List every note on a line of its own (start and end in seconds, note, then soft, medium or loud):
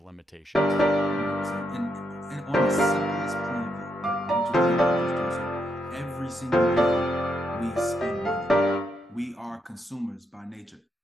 0.55 2.50 G1 medium
0.55 2.50 G2 medium
0.55 0.74 D4 medium
0.55 0.74 G4 medium
0.55 0.74 A#4 medium
0.55 0.75 D5 medium
0.79 1.56 D4 medium
0.79 1.56 G4 medium
0.79 1.56 A#4 medium
0.79 1.57 D5 medium
2.54 4.49 G1 medium
2.54 4.49 G2 medium
2.54 2.73 D4 medium
2.54 2.73 G4 medium
2.54 2.73 A#4 medium
2.54 2.74 C5 medium
2.78 3.55 D4 medium
2.78 3.55 G4 medium
2.78 3.55 A#4 medium
2.78 3.55 F5 medium
4.04 4.27 F5 medium
4.04 4.27 D6 medium
4.29 4.76 D5 medium
4.29 4.76 A#5 medium
4.53 6.48 F1 medium
4.53 6.48 F2 medium
4.53 4.72 C4 medium
4.53 4.72 F4 medium
4.53 4.73 A4 medium
4.53 4.73 C5 medium
4.78 5.54 C4 medium
4.78 5.54 F4 medium
4.78 5.54 A4 medium
4.78 5.55 D5 medium
6.52 8.46 F1 medium
6.52 8.46 F2 medium
6.52 6.71 C4 medium
6.52 6.71 F4 medium
6.52 6.71 A4 medium
6.52 6.71 C5 medium
6.76 7.52 C4 medium
6.76 7.53 F4 medium
6.76 7.53 A4 medium
6.76 7.53 D5 medium
7.76 8.00 F4 soft
7.76 7.99 D5 medium
8.01 8.24 G4 medium
8.01 8.24 D#5 medium
8.25 8.73 A4 soft
8.25 8.72 F5 medium
8.50 8.73 G2 medium
8.50 8.73 D4 medium
8.50 8.73 G4 medium
8.50 8.73 A#4 medium
8.50 8.73 D5 medium